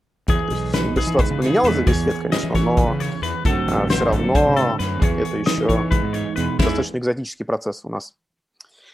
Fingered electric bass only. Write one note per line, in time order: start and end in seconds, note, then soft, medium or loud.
0.29 0.39 E2 loud
0.50 1.01 B1 medium
1.07 1.18 E3 medium
1.30 1.51 C#3 medium
1.63 1.84 E2 medium
1.87 2.07 E2 loud
2.43 2.53 E3 medium
2.55 2.85 E3 medium
2.88 3.08 C#3 medium
3.22 3.32 E2 medium
3.45 3.55 F#2 loud
3.66 4.16 A1 medium
4.24 4.33 F#3 medium
4.46 4.66 C3 medium
4.80 5.00 F#2 medium
5.02 5.22 E2 loud
5.58 5.68 E3 medium
5.69 5.99 E3 medium
6.03 6.23 G#2 medium
6.38 6.47 E2 medium
6.59 6.80 E2 loud